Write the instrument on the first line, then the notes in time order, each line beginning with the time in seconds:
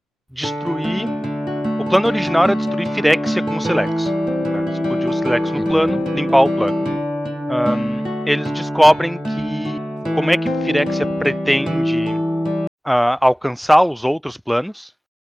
nylon-string guitar
0.43 D3 A4
0.66 F#4
0.84 A3
1.06 D4
1.24 D3
1.47 F#4
1.64 A3
1.86 A4
2.05 D3 A4
2.27 F#4
2.45 A3
2.67 D4
2.85 D3
3.08 F#4
3.26 A3
3.47 A4
3.65 E3 A4
3.87 E4
4.05 G3
4.27 C4
4.45 E3
4.67 E4
4.84 G3
5.07 A4
5.25 E3 A4
5.47 E4
5.66 G3
5.88 C4
6.06 E3
6.29 E4
6.46 G3
6.68 A4
6.86 D3
7.25 D4
7.66 A3
8.05 F#4
8.45 D3
8.85 A4
9.25 A3
9.65 F#4
10.05 E3
10.46 C4
10.86 G3
11.25 E4
11.66 E3
12.06 A4
12.45 G3